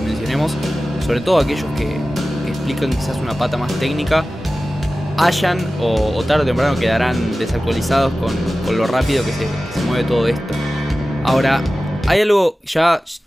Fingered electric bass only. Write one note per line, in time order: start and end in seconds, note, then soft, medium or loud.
0.00 0.17 D2 loud
0.25 1.16 D2 medium
1.40 2.93 D2 loud
2.92 3.22 G1 loud
3.31 4.21 G1 loud
4.45 5.97 G1 loud
5.97 6.27 E1 loud
6.33 7.24 E1 loud
7.49 8.69 E1 loud
9.01 9.61 G1 loud
9.75 10.35 D2 medium
10.51 11.67 D2 loud
11.66 11.95 G1 loud
12.03 12.16 G1 loud